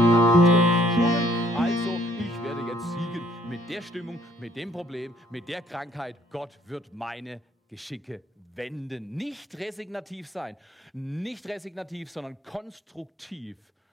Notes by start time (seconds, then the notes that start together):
Already playing: A#2 F3 A#3
0.34 F3
0.97 A#3
1.58 A#3
2.19 A#2
2.82 F3
3.43 A#3
4.03 A#3
4.67 A#2
5.29 F3